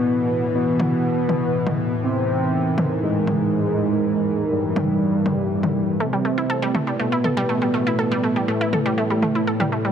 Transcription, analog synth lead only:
\new Staff \with { instrumentName = "Analog synth lead" } { \time 4/4 \key a \minor \tempo 4 = 121 b4 b2. | bis2 gis2~ | gis4 g2. | c'2 b2~ |
b4 a2. | }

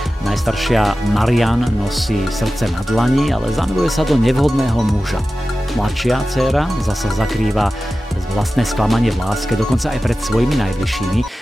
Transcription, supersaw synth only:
\new Staff \with { instrumentName = "Supersaw synth" } { \time 4/4 \key e \mixolydian \tempo 4 = 149 <e' b' d'' gis''>8. <e' b' d'' fis'' gis''>8. <e' b' d'' fis'' b''>8. <e' b' d'' fis'' gis''>8 <e' b' b''>8 <e' b' d'' fis'' gis''>8. | <d' a' cis'' e'' fis''>8. <d' a' cis'' e'' fis''>8. <d' a' cis'' e'' a''>8. <d' a' cis'' e'' fis''>4 <d' a' cis'' e'' fis''>8. | <d' b' fis''>8. <d' b' a''>8. <d' b' cis'' fis'' b''>8. <d' b' cis'' fis'' a''>4 <d' b' cis'' fis'' a''>8. | <fis' cis'' e'' gis'' a''>8. <fis' cis'' e'' gis'' a''>8. <fis' cis'' e'' gis'' a''>8. <fis' cis'' e'' gis'' a''>4 <fis' cis'' e'' gis'' a''>8. |
<e' b' d'' fis''>8. <e' b' d''>8. <e' b' d'' fis'' b''>8. <e' b' d'' fis'' gis''>4 <e' b' d'' fis'' gis''>8. | <d' a' cis'' e'' fis''>8. <a' fis''>8. <d' a' cis'' e'' a''>8. <d' a' cis'' e'' fis''>4 <d' a' cis'' e'' fis''>8. | <d' b' cis'' fis'' a''>8. <d' b' cis'' fis'' a''>8. <d' b' cis'' fis'' b''>8. <d' b' cis'' fis'' a''>4 <d' b' cis'' fis'' a''>8. | }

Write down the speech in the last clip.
Najstaršia Marian nosí srdce na dlani, ale zamiluje sa do nevhodného muža. Mladšia dcéra zasa zakrýva vlastné sklamanie v láske, dokonca aj pred svojimi najbližšími